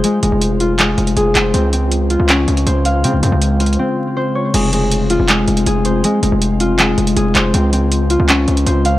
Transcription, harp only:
\new Staff \with { instrumentName = "Harp" } { \time 4/4 \key f \minor \tempo 4 = 160 <aes f' aes' c''>8 aes4 f'8 aes4 aes'8 c''8 | c'8 c'4 f'8 des'4 c''8 f''8 | c'8 c'4 f'8 c'4 c''8 des''8 | aes8 aes4 f'8 aes4 aes'8 c''8 |
aes8 aes4 f'8 aes4 aes'8 c''8 | c'8 c'4 f'8 des'4 c''8 f''8 | }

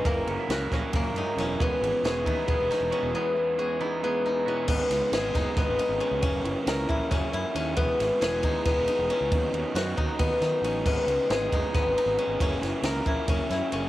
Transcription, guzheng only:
\new Staff \with { instrumentName = "Guzheng" } { \time 7/8 \key e \lydian \tempo 4 = 136 ais4 fis'8 cis'8 ais8 dis'8 cis'8 | b4 gis'8 dis'8 b8 dis'8 cis'8 | b4 gis'8 dis'8 b8 dis'8 cis'8 | b4 gis'8 dis'8 b8 dis'8 cis'8 |
cis'4 ais'8 e'8 cis'8 e'8 cis'8 | b4 gis'8 dis'8 b8 dis'8 cis'8 | r4 fis'8 dis'8 b8 dis'8 cis'8 | b4 gis'8 dis'8 b8 dis'8 cis'8 |
cis'4 ais'8 e'8 cis'8 e'8 cis'8 | }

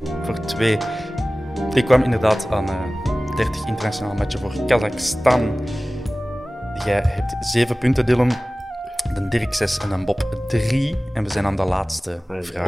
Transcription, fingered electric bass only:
\new Staff \with { instrumentName = "Fingered electric bass" } { \clef bass \time 4/4 \key g \minor \tempo 4 = 80 ees,4 r8 d,4 r16 f,16 r16 ees,16 ees,8 | d,4 r8 c,4 r16 ees,16 d,16 d,16 aes,,8 | g,,8 r16 bes,,8. bes,,8 r8 g,,8 r4 | f,,8 r16 f,,8. a,,8 r8 bes,,8 d,8 ees,8 | }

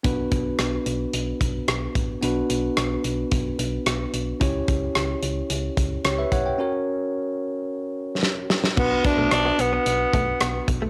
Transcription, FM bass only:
\new Staff \with { instrumentName = "FM bass" } { \clef bass \time 4/4 \key b \minor \tempo 4 = 110 b,,8 b,,8 b,,8 b,,8 b,,8 b,,8 b,,8 a,,8 | b,,8 b,,8 b,,8 b,,8 b,,8 b,,8 b,,8 b,,8 | cis,8 cis,8 cis,8 cis,8 cis,8 cis,8 cis,8 b,,8 | r1 |
b,,8 r16 b,,16 b,,8 b,,8 b,,8 b,,8 b,,8 b,,8 | }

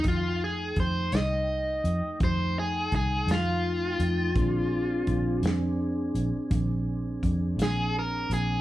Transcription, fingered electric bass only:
\new Staff \with { instrumentName = "Fingered electric bass" } { \clef bass \time 12/8 \key bes \major \tempo 4. = 56 f,4 f,8 c,4 f,16 r16 f,4 c,8 f,4 f,8 | bes,,4 bes,,8 f,4 bes,,16 r16 bes,,4 f,8 bes,,4 bes,,8 | }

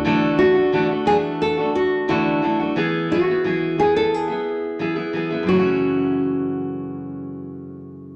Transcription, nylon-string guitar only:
\new Staff \with { instrumentName = "Nylon-string guitar" } { \time 4/4 \key fis \minor \tempo 4 = 88 r8 fis'4 gis'8 a'8 fis'8 e'8. r16 | r8 fis'4 gis'16 a'16 gis'4. r8 | fis'1 | }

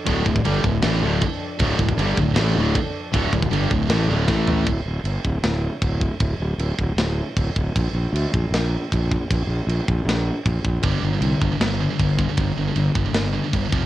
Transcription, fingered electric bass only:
\new Staff \with { instrumentName = "Fingered electric bass" } { \clef bass \time 4/4 \key g \dorian \tempo 4 = 156 d,,8 d,,8 g,,8 d,,8 a,,8 d,,8 r4 | d,,8 d,,8 g,,8 d,,8 a,,8 d,,8 r4 | d,,8 d,,8 g,,8 d,,8 a,,8 d,,8 a,,4 | d,,8 d,,8 g,,8 d,,8 d,,4 d,,4 |
d,,8 d,,8 d,,8 d,,8 d,,4 d,,8 d,,8 | bes,,8 bes,,8 d,8 bes,,8 bes,,4 bes,,4 | bes,,8 bes,,8 bes,,8 bes,,8 bes,,4 bes,,8 bes,,8 | g,,8 g,,8 c,8 g,,8 g,,4 g,,4 |
g,,8 g,,8 g,,8 g,,8 g,,4 g,,8 f,,8 | }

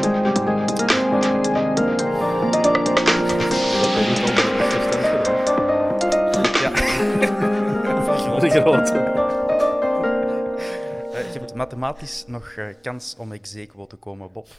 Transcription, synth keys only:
\new Staff \with { instrumentName = "Synth keys" } { \clef bass \time 4/4 \key c \minor \tempo 4 = 138 aes,8 c8 ees8 aes8 c'8 aes8 ees8 c8 | bes,8 d8 f8 bes8 d'8 bes8 f8 d8 | r1 | r1 |
r1 | r1 | r1 | r1 | }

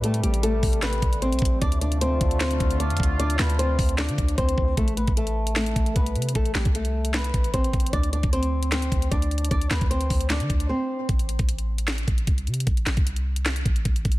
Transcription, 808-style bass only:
\new Staff \with { instrumentName = "808-style bass" } { \clef bass \time 4/4 \key a \minor \tempo 4 = 152 a,8 a,,4 a,,4 a,,8. b,,16 a,,8 | d,4. d,4 d,8. f,16 d,8~ | d,8 d,4 d,8. d16 d,8 d,8 d,8 | a,,8. a,,4.~ a,,16 a,,8 c,8 c8 |
a,,8 a,,16 c,4.~ c,16 a,,8 a,,8 a,,8 | d,8. d,4.~ d,16 d,8 d,4 | d,8 d,16 d,8. d,8. d16 d,8 r4 | a,,8. a,,4.~ a,,16 a,,8 c,8 c8 |
a,,8 a,,16 c,4.~ c,16 a,,8 a,,8 a,,8 | }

